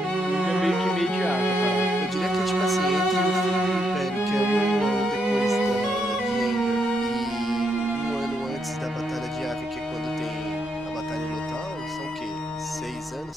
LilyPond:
<<
  \new Staff \with { instrumentName = "Violin" } { \time 12/8 \key ees \minor \tempo 4. = 56 ges''4 bes''16 ges''16 aes''4. ges''2. | aes''4 bes''8 ces'''4 des'''8 ces'''8 bes''4 f''4. | ees''1~ ees''4. r8 | }
  \new Staff \with { instrumentName = "Violin" } { \time 12/8 \key ees \minor ges''8 ges''4. ges''4. ges''4. ges''4 | r8 ges''4. ges''4 ges''8 ges''4 aes''8 aes''4 | ges''8 ges''4 ges''4 aes''8 bes''4 ces'''8 bes''4. | }
  \new Staff \with { instrumentName = "Cello" } { \time 12/8 \key ees \minor ges'4 bes'16 ges'16 aes'4. ges'2. | aes'4 bes'8 ces''4 des''8 ces''8 bes'4 f'4. | ees'1~ ees'4. r8 | }
  \new Staff \with { instrumentName = "Viola" } { \clef bass \time 12/8 \key ees \minor ges4. ges4. ges4. ges4. | aes4. aes4. bes4. bes4. | ees4. ees4. ees4. ees4. | }
>>